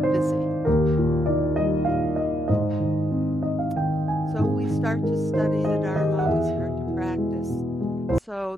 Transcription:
0.00 0.63 G#2 medium
0.00 0.05 D#3 soft
0.00 0.63 C4 soft
0.00 0.63 D#4 soft
0.00 0.03 C5 medium
0.00 0.47 C5 medium
0.00 0.69 D5 medium
0.00 0.68 D#5 medium
0.00 0.68 F5 medium
0.00 0.69 G#5 medium
0.05 0.65 D#3 soft
0.65 2.45 D#2 medium
0.65 1.54 G4 medium
0.65 1.23 A#4 medium
0.98 1.85 A#2 medium
1.26 2.46 D#3 medium
1.26 1.55 D5 medium
1.56 2.47 G3 soft
1.56 1.88 D#5 medium
1.85 2.47 A#2 soft
1.85 2.18 F5 medium
2.16 2.46 D#5 medium
2.48 4.36 G#2 medium
2.48 4.04 C5 soft
2.48 3.41 D#5 medium
2.80 3.75 D#3 soft
3.11 4.36 C4 soft
3.42 4.36 D#4 soft
3.42 3.58 D#5 medium
3.59 3.74 F5 medium
3.76 4.38 D#3 soft
3.76 4.06 G5 medium
4.08 4.38 G#5 medium
4.39 6.22 G#2 soft
4.39 4.99 C4 soft
4.39 5.06 G#4 medium
4.70 5.33 D#3 soft
5.02 5.63 G#3 soft
5.02 5.32 D#4 soft
5.02 5.32 A#4 medium
5.34 5.94 D#3 soft
5.34 5.63 D#4 medium
5.34 5.66 C5 medium
5.65 6.24 G#3 soft
5.65 5.94 G#4 medium
5.65 5.93 D#5 medium
5.95 6.25 D#3 soft
5.95 6.19 G4 medium
5.95 6.18 D#5 medium
6.19 6.26 F#5 medium
6.26 8.05 E2 medium
6.26 6.84 G#4 medium
6.26 6.83 E5 medium
6.57 7.48 B2 soft
6.87 8.05 E3 soft
7.18 7.79 G#3 soft
7.49 8.08 B2 soft
7.81 8.09 G#3 soft
8.09 8.18 C2 medium
8.09 8.18 E4 medium
8.09 8.18 C5 medium

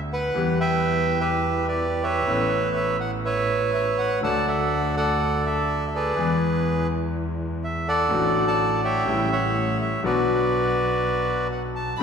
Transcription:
0.00 0.26 D2 medium
0.00 0.26 D3 medium
0.00 0.26 A3 soft
0.00 0.26 B3 soft
0.00 0.27 G4 medium
0.13 0.59 B4 medium
0.13 0.61 F#5 medium
0.34 2.18 E2 medium
0.34 0.35 E3 medium
0.34 2.18 E3 medium
0.34 2.18 G3 soft
0.34 2.18 B3 soft
0.34 2.19 G4 medium
0.60 1.19 B4 medium
0.60 1.19 E5 medium
0.60 1.22 G5 medium
1.20 1.67 G4 medium
1.20 1.66 B4 medium
1.20 1.65 E5 medium
1.68 2.24 G4 medium
1.68 2.02 B4 medium
1.68 2.05 D5 medium
2.03 2.96 B4 medium
2.03 2.96 C#5 medium
2.03 2.72 E5 medium
2.26 4.13 A1 medium
2.26 4.13 A2 medium
2.26 4.12 E3 medium
2.26 4.12 B3 medium
2.26 4.13 C#4 soft
2.26 4.14 A4 medium
2.76 2.99 E5 medium
3.00 3.11 F#5 medium
3.25 4.19 B4 medium
3.25 4.19 C#5 medium
3.25 3.70 E5 medium
3.74 3.97 E5 medium
3.98 4.21 F#5 medium
4.21 6.08 D2 medium
4.21 6.08 D3 medium
4.21 6.07 F#3 medium
4.21 6.07 A3 soft
4.21 6.08 D4 soft
4.21 6.09 A4 medium
4.21 4.96 D5 medium
4.21 4.95 F#5 medium
4.21 4.46 A5 medium
4.48 4.95 A4 medium
4.48 4.93 E5 medium
4.97 5.45 A4 medium
4.97 5.90 D5 medium
4.97 5.42 F#5 medium
5.46 6.14 A4 medium
5.46 5.86 E5 medium
5.87 5.94 E5 medium
5.95 6.87 G#4 medium
5.95 6.87 B4 medium
5.95 6.39 D5 medium
6.16 8.01 E2 medium
6.16 8.01 E3 medium
6.16 8.01 G#3 medium
6.16 8.01 B3 soft
6.16 8.02 G#4 medium
7.64 7.88 E5 medium
7.88 8.80 A4 medium
7.88 8.47 D5 medium
7.88 8.47 F#5 loud
8.08 9.03 A1 medium
8.08 9.03 A2 medium
8.08 9.01 D3 medium
8.08 9.02 F#3 medium
8.08 9.03 A3 soft
8.12 9.04 F#4 medium
8.48 9.04 D5 medium
8.48 9.04 F#5 medium
8.48 8.81 A5 medium
8.84 9.31 C#5 medium
8.84 9.77 E5 medium
8.84 9.29 G5 medium
9.05 9.99 A1 medium
9.05 10.00 A1 medium
9.05 10.00 A2 medium
9.05 9.98 C#3 medium
9.05 9.99 G3 medium
9.05 10.00 A3 soft
9.09 10.00 E4 medium
9.32 10.01 C#5 medium
9.32 9.82 F#5 medium
9.81 10.03 E5 medium
10.02 11.90 B1 medium
10.02 11.91 B1 medium
10.02 11.90 B2 medium
10.02 11.89 D3 medium
10.02 11.90 F#3 soft
10.02 11.91 B3 medium
10.02 11.48 F#4 medium
10.02 11.47 B4 medium
10.02 11.47 D5 medium
10.06 11.91 F#4 medium
11.52 11.63 F#5 medium
11.76 11.98 A5 medium
11.98 12.03 D3 medium
11.98 12.03 G3 soft

